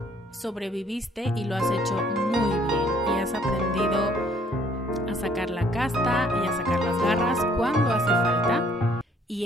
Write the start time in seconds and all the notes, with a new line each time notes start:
Already playing: A#4
1.25 A#2
1.59 A#3 C#4 F4 C5 C6
1.78 A#4 A#5
1.97 A#3 C#4 F4 C#5 C#6
2.16 C5 C6
2.34 C#2 A#4 A#5
2.51 G#4 G#5
2.69 A#3 C#4 F4 A#4 A#5
2.87 C5 C6
3.06 A#3 C#4 F4 C#5 C#6
3.35 A#5
3.43 C2 C5 C6
3.59 C#5 C#6
3.77 A3 D#4 F4 D#5 D#6
3.93 C#5 C#6
4.15 A3 D#4 F4 C5 C6
4.52 C2
4.88 A3 D#4 F4
5.24 A3 D#4 F4
5.60 A#1
5.94 F3 C#4 F4 D#5 D#6
6.12 C#5 C#6
6.30 F3 C#4 F4 D#5 D#6
6.47 C#5 C#6
6.65 F2 C5 C6
6.81 A#4 A#5
6.99 F3 A3 F4 C5 C6
7.19 C#5 C#6
7.37 F3 A3 F4 D#5 D#6
7.66 C6
7.74 A#2 C#5 C#6
7.90 D#5 D#6
8.07 F3 A#3 F4 F5 F6
8.25 D#5 D#6
8.44 F3 A#3 F4 C#5 C#6
8.81 A#2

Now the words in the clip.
sobreviviste y lo has hecho muy bien y has aprendido a sacar la casta y a sacar las garras cuando hace falta y